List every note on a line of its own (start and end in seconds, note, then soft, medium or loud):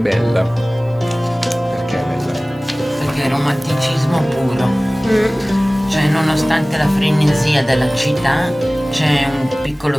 0.11 3.69 A#2 medium
0.56 1.45 C4 soft
1.01 3.24 F3 soft
1.46 2.79 C4 soft
1.90 3.69 D3 medium
2.35 3.78 D4 medium
2.79 4.14 C4 medium
3.25 3.78 F3 soft
3.69 7.27 C3 medium
4.14 5.03 A#3 medium
4.59 5.47 G3 soft
5.03 6.37 A#3 medium
5.48 6.81 G3 medium
5.93 7.27 D#4 medium
6.38 7.72 A#3 soft
6.82 7.36 G3 medium
7.27 9.67 A#2 medium
7.27 9.05 D4 medium
7.72 8.61 C4 medium
8.17 9.67 F3 medium
8.61 9.51 C4 medium
9.06 9.67 D4 medium
9.51 9.67 C4 medium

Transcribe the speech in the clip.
bella, perché è bella? Perché è romanticismo puro. Mm. Cioè, nonostante la frenesia della città, c'è un piccolo